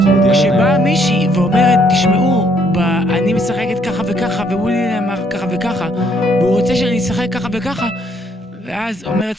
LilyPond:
<<
  \new Staff \with { instrumentName = "Harp" } { \time 6/8 \key b \minor \tempo 4. = 39 d''4. fis''8 cis''4 | b'2. | b'4. e''4. | }
  \new Staff \with { instrumentName = "Harp" } { \time 6/8 \key b \minor << { fis,16 d16 fis16 b16 d'16 b16 fis,16 cis16 fis16 ais16 e'16 ais16 | b,16 fis16 b16 d'16 fis'16 d'16 fis'16 d'16 b16 fis16 b16 fis16~ | fis2. | } \\ { r2. | r2. | <b, fis b d'>2. | } >> }
>>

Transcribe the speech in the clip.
של וודי אלן היום. כשבאה מישהי ואומרת, תשמעו, ב... אני משחקת ככה וככה, ווולי אלן אמר ככה וככה, והוא רוצה שאני אשחק ככה וככה, ואז אומרת